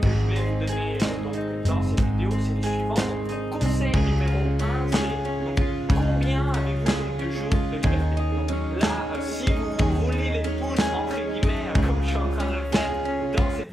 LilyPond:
<<
  \new Staff \with { instrumentName = "Clean electric guitar" } { \time 6/8 \key des \major \tempo 4. = 61 aes,8 c'8 aes'8 c'8 ees'8 c'8 | aes,8 c'8 aes'8 c'8 ees'8 c'8 | <des aes'>8 f'8 des'8 aes'8 des'8 f'8 | <des aes'>8 f'8 des'8 aes'8 des'8 f'8 |
<ees aes'>8 ees'8 des'8 aes'8 des'8 ees'8 | <ees aes'>8 ees'8 des'8 aes'8 des'8 ees'8 | <des aes'>8 f'8 des'8 aes'8 des'8 f'8 | }
  \new Staff \with { instrumentName = "Steel-string acoustic guitar" } { \time 6/8 \key des \major <aes, ees aes c' ees' aes'>4 <aes c' ees' aes'>8 <aes, ees aes c' ees' aes'>4 <aes c' ees' aes'>8 | <aes, ees aes c' ees' aes'>4 <aes c' ees' aes'>8 <aes, ees aes c' ees' aes'>4 <aes c' ees' aes'>8 | <des aes des' f' aes'>16 <des' f' aes'>8 <des' f' aes'>16 <aes des' f' aes'>8 <des aes des' f' aes'>16 <des' f' aes'>8 <des' f' aes'>16 <aes des' f' aes'>8 | <des aes des' f' aes'>16 <des' f' aes'>8 <des' f' aes'>16 <aes des' f' aes'>8 <des aes des' f' aes'>16 <des' f' aes'>8 <des' f' aes'>16 <aes des' f' aes'>8 |
<ees ges des' ees' aes'>16 <des' ees' aes'>8 <des' ees' aes'>16 <ges des' ees' aes'>8 <ees ges des' ees' aes'>16 <des' ees' aes'>8 <des' ees' aes'>16 <ges des' ees' aes'>8 | <ees ges des' ees' aes'>16 <des' ees' aes'>8 <des' ees' aes'>16 <ges des' ees' aes'>8 <ees ges des' ees' aes'>16 <des' ees' aes'>8 <des' ees' aes'>16 <ges des' ees' aes'>8 | <des aes des' f' aes'>16 <des' f' aes'>8 <des' f' aes'>16 <aes des' f' aes'>8 <des aes des' f' aes'>16 <des' f' aes'>8 <des' f' aes'>16 <aes des' f' aes'>8 | }
  \new Staff \with { instrumentName = "Fingered electric bass" } { \clef bass \time 6/8 \key des \major aes,,2~ aes,,8 ges,,8 | aes,,2~ aes,,8 c,8 | des,2. | des,2. |
ees,2. | ees,2. | des,2. | }
  \new DrumStaff \with { instrumentName = "Drums" } \drummode { \time 6/8 <cymc bd>8 hh8 hh8 <hh sn>8 hh8 hh8 | <hh bd>8 hh8 hh8 <hh sn>8 hh8 hh8 | <cymc bd>8 cymr8 cymr8 <cymr sn>8 cymr8 <bd cymr>8 | <bd cymr>8 cymr8 cymr8 <cymr sn>8 cymr8 <bd cymr>8 |
<bd cymr>8 cymr8 cymr8 <cymr sn>8 cymr8 <bd cymr>8 | <bd cymr>8 cymr8 cymr8 <cymr sn>8 cymr8 <bd cymr>8 | <bd cymr>8 cymr8 cymr8 <cymr sn>8 cymr8 <bd cymr>8 | }
>>